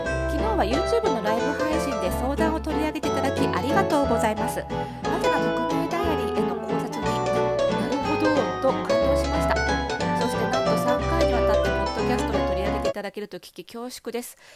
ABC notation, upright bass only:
X:1
M:3/4
L:1/8
Q:"Swing" 1/4=181
K:C#phr
V:1 name="Upright bass" clef=bass
=C,,6 | =F,,2 E,,2 D,,2 | C,,6 | F,,6 |
E,,2 C,,2 B,,,2 | A,,,6 | E,,6 | B,,,6 |
G,,,6 | C,,6 | =G,,,2 A,,,2 B,,,2 | =C,,6 |
C,,6 |]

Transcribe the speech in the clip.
昨日は YouTube のライブ配信で相談を取り上げていただきありがとうございます。ハテナ匿名ダイアリーへの考察にな、なるほど、と感動しました。そしてなんと3回にわたってポッドキャストで取り上げていただけると聞き恐縮です。